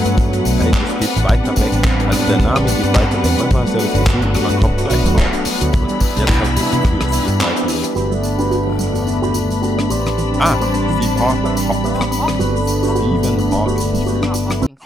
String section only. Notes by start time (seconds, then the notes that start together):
Already playing: F#3 B4 F#5
1.01 D4
3.51 F#4
5.73 E4 B5
7.96 B5
9.90 D4
14.63 E4 B5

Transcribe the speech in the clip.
ich, ey, das geht weiter weg. Also der Name geht weiter weg. Manchmal hast du ja das Gefühl, man kommt gleich drauf. Und jetzt habe ich das Gefühl, es geht weiter weg. Ähm, ah, Steve Haw Haw Haw Hawkins. Stephen Hawkins. Stephen Haw Hawkins.